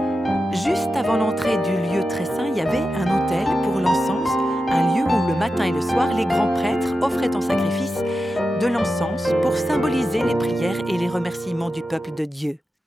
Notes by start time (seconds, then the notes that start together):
Already playing: C4 D#4 G#4 D#5 F5 G5 G#5 A#5
0.25 G2 G5
0.65 A#3 F5
0.69 D#4 G4
1.04 A#3 D#4 G4 D#5
1.45 A#3 D#4 D5
1.49 G4
1.89 A#3 D#4 G4
2.28 A#3 D#4 G4
2.65 D#2 D#5
3.06 A#3 C4 G4 G5
3.46 A#3 C4 G4 A5
3.86 A#3 C4 G4 A#5
4.26 A#3 C4 C6
4.30 G4
4.68 A#3 C4 G4 G5
5.06 F2 A5
5.53 A3 C4 F4
5.89 A3 C4 F4 G5
6.30 A3 C4 F4 F5
6.71 A3 C4 F4
7.11 A3 C4 F4
7.50 G2 D5
7.95 G3 A#3 A#4
8.36 G3 A#3 A#4 D#5
8.78 F2 D5
9.25 D#3 A3 F4 C5
9.73 D#3 A3 F4 A4
10.18 A#2 D3 A#3 A#4
10.22 F4